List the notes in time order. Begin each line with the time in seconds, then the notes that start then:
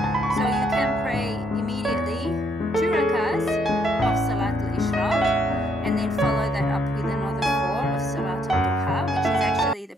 Already playing: C#2 G#2 F#5 G#5
0.04 A5
0.14 B5
0.23 C#6
0.30 B5
0.36 G#3 A5
0.45 F#5
0.52 G#5
0.62 F#5
0.72 C#4 E5
1.13 G#2
1.51 G#3
1.85 E2 C#5
2.24 E3
2.60 G#3
2.74 A4
2.93 C#4 G#4
3.32 E3
3.48 D#5
3.66 G#3 G#5
3.85 E5
3.99 A1 F#5
4.41 E2
4.78 G#3
4.93 D#5
5.11 C#4 E5
5.21 E5 F#5
5.50 E2
5.86 G#3
6.18 C#2 C#5
6.60 C#3
7.04 A3
7.42 C#4 G#5
7.83 C#3
8.17 A3
8.50 F#2 F#5
8.88 C#3
9.08 G#5
9.16 F#5
9.25 A3 E5
9.35 F#5
9.41 G#5
9.59 C#4 A5